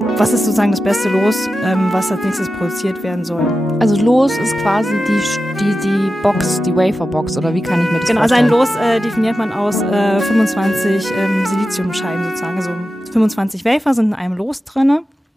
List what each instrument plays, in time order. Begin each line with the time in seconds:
0.01 synth keys A3 B3
0.05 synth keys C#4 D#4
0.09 synth keys F#4
0.89 flute B4
1.53 flute C#5
1.74 flute A4
2.17 flute G#4
2.37 flute F#4
3.38 synth keys D#3 A#3
3.42 synth keys C#4 D#4
3.47 synth keys F4
4.28 flute A#4
4.84 flute B4
4.91 flute C5
5.55 flute G4
5.97 flute G#4
6.34 synth keys D#3 F#3
6.38 synth keys A#3 D#4
6.42 synth keys B3 F#4
7.65 flute B4
8.28 flute C#5
8.49 flute A4
8.92 flute G#4
9.13 flute F#4
9.72 synth keys F#3 A3
9.76 synth keys C#4 D#4
9.80 synth keys F#4
10.19 flute C#5
10.62 flute C#5
11.03 flute B4
11.45 flute A4
11.67 flute G#4
11.88 flute F#4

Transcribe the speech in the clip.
was ist sozusagen das beste Los, ähm, was als nächstes produziert werden soll? Also Los ist quasi die die die Box, die Waferbox oder wie kann ich mir das genau, vorstellen? Genau, also ein Los äh, definiert man aus äh, 25 ähm, Siliziumscheiben sozusagen. Also 25 Wafer sind in einem Los drinne.